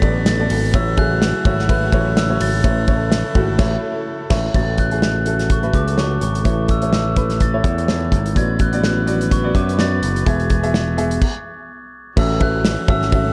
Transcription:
Already playing: A2 D3 F#3 A3 B3 F#4 A4 C#5 D5 A6
0.02 A1 B3 A4 D5, kick, ride
0.26 A6, snare, ride
0.39 B3 A4 D5
0.50 G#1, open hi-hat, ride
0.74 A1 A2 C#3 E3 F#3 A3 E4 F#4 C#5 E6, kick, hi-hat pedal, ride
0.97 A3 F#4 G#4 F#6, kick, ride
1.22 snare, ride
1.45 G#1 A3 F#4 C#5 E6, kick, ride
1.59 snare
1.69 A3 F#4 B4 F#6, kick, ride
1.92 A1 A3 F#4 C#5, kick, ride
2.17 E6, snare, ride
2.29 A3 F#4 C#5
2.40 G#1 A6, open hi-hat, ride
2.63 A1 A2 E3 A3 E4 A4 C#5, kick, hi-hat pedal, ride
2.88 A3 E4 C#5, kick, ride
3.12 snare, ride
3.35 G#1 A3 E4 F#4, kick, ride
3.59 A1 A3 E4 C#5, kick, snare, crash
4.30 A1 A3 E4 C#5, kick, snare, crash
4.54 A1 A2 C#3 F#3 A3 F#4 A4 C#5 A6, kick, crash
4.78 F#6, kick, closed hi-hat
4.91 A3 F#4 G#4, closed hi-hat
5.02 F#6, snare
5.26 A3 F#4 A4, closed hi-hat
5.39 snare, closed hi-hat
5.50 C#6, kick, closed hi-hat
5.63 A3 F#4 B4, closed hi-hat
5.73 C#2 D6, kick, closed hi-hat
5.88 closed hi-hat
5.97 A3 F#4 C#5 C#6, snare
6.21 G#1 C#6, closed hi-hat
6.35 closed hi-hat
6.44 A1 A2 E3 A3 E4 C#5 C#6, kick, closed hi-hat
6.68 E6, kick, closed hi-hat
6.82 A3 E4 C#5, closed hi-hat
6.93 E6, snare
7.16 A3 E4 B4, kick, closed hi-hat
7.30 snare, closed hi-hat
7.40 A6, kick, closed hi-hat
7.53 A3 E4 C#5
7.64 E2, kick, closed hi-hat
7.78 closed hi-hat
7.87 A3 E4 C#5, snare
8.12 G#1, kick, closed hi-hat
8.26 closed hi-hat
8.35 A1 A2 D3 F#3 B3 F#4 B4 D5 G#6, kick, closed hi-hat
8.59 F#6, kick, closed hi-hat
8.73 B3 F#4 D5, closed hi-hat
8.84 F#6, snare
9.07 B3 F#4 D5, closed hi-hat
9.21 closed hi-hat
9.31 C#6, kick, closed hi-hat
9.44 B3 F#4 D5
9.55 F#2 D6, kick, closed hi-hat
9.69 closed hi-hat
9.78 B3 F#4 D5 A6, snare
10.02 F#1, closed hi-hat
10.16 closed hi-hat
10.25 E1 B2 E3 G#3 B3 G#4 E5 G#6, kick, closed hi-hat
10.40 closed hi-hat
10.50 kick, closed hi-hat
10.63 B3 G#4 E5, closed hi-hat
10.74 snare
10.97 B3 G#4 E5, closed hi-hat
11.11 closed hi-hat
11.22 kick, crash
12.17 A1 A2 E3 F#3 A3 C#4 F#4 A4 E5 E6, kick, crash
12.40 C#4 F#4 A4 E5 F#6, kick, ride
12.65 snare, ride
12.88 G#1 C#4 F#4 A4 E5 E6, kick, ride
13.02 snare
13.11 C#4 F#4 A4 E5, kick, ride

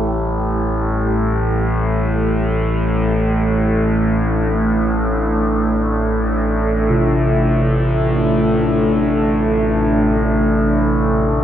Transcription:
Already playing: A1 A2 A3 E4 G4
3.28 D4
3.51 A4
4.70 E5
6.90 C3

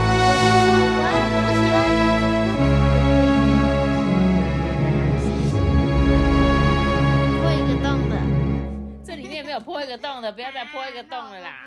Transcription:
Already playing: A1 A2 F#4 B4 C#5 E5 F#5 A5
0.39 A1 A2
1.10 A1 A2 C#3 B3 E4 E5
1.84 A1 A2
2.55 C#2 C#3 E3 G#3 C#4 G#4 C#5 G#5, reverse cymbal
2.72 C#3
2.80 C#3
2.87 C#3
3.10 C#3
3.17 C#3
3.25 C#3
3.30 C#2 C#3 A3
3.41 C#3
3.48 C#3
3.56 C#3
3.64 C#3 G#3
3.71 C#3
3.79 C#3
3.86 C#3
3.94 C#3
4.02 C#2 C#3 E3 F#3 G#3
4.10 C#3
4.18 C#3
4.26 C#3
4.34 C#3
4.41 C#3 E3
4.49 C#3
4.55 C#3
4.63 C#3
4.70 C#3
4.78 C#2 C#3 D#3
4.85 C#3
4.93 C#3
5.01 C#3
5.08 C#3
5.14 C#3
5.24 C#3
5.31 C#3
5.39 C#3
5.51 C#2 C#3 E3 G#3 C#4 E4 G#4 C#5 G#5, sub drop
5.58 C#3
5.66 C#3
5.73 C#3
5.81 C#3
5.88 C#3
5.95 C#3
6.03 C#3
6.10 C#3
6.18 C#3
6.25 C#3
6.32 C#3
6.39 C#3
6.45 C#3
6.52 C#3
6.59 C#3
6.66 C#3
6.73 C#3
6.81 C#3
6.88 C#3
6.95 C#3
7.03 C#3
7.11 C#3
7.18 C#3
7.25 C#3
7.32 C#3
7.39 C#3
7.46 C#3
7.54 C#3
7.61 C#3
7.68 C#3
7.75 C#3
7.82 C#3
7.90 C#3
7.97 C#3
8.04 C#3
8.11 C#3
8.18 C#3
8.25 C#3
8.33 C#3
8.40 C#3
8.47 C#3

